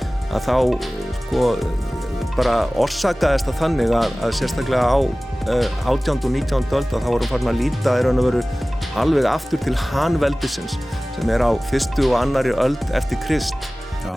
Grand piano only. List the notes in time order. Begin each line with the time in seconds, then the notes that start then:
0.01 G5
0.32 G5
0.62 G5
1.62 A#5
1.92 A#5
2.21 A#5
3.21 G5
3.52 G5
3.81 G5
4.81 G5
5.12 G5
5.41 G5
6.41 D#5
6.72 D#5
7.01 D#5
8.01 F5
8.32 F5
8.61 F5
9.62 F5
9.92 F5
10.22 F5
11.21 G5
11.52 G5
11.81 G5
12.81 G5
13.12 G5
13.41 G5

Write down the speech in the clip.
að þá sko bara orsakaðist að þannig að, að sérstaklega á átjánd og nítjánd öld og þá vorum farin að líta er að veru alveg aftur til Hanveldisins sem er á fyrstu og annari öld eftir Krist já.